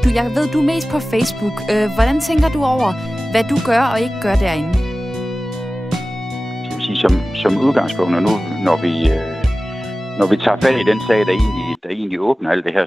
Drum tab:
HH |xxxxxx|xxxxxx|xxxxxx|xxxxxx|
SD |---o--|---o--|---o--|---o--|
BD |o----o|o----o|o-----|o----o|

HH |xxxxxx|
SD |---o--|
BD |o----o|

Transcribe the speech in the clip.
Du, jeg ved, du er mest på Facebook. Øh, hvordan tænker du over, hvad du gør og ikke gør derinde? Altså, jeg vil sige, som, som udgangspunkt, og nu når vi, øh, når vi tager fat i den sag, der egentlig, der egentlig åbner alt det her,